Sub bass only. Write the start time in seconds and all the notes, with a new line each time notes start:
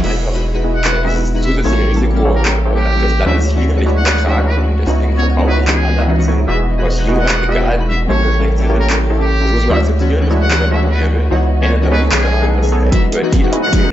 0.04 E1
1.65 A1
3.26 D2
4.87 C#2
6.48 E1
8.09 A1
9.70 D2
11.31 C#2
12.12 B1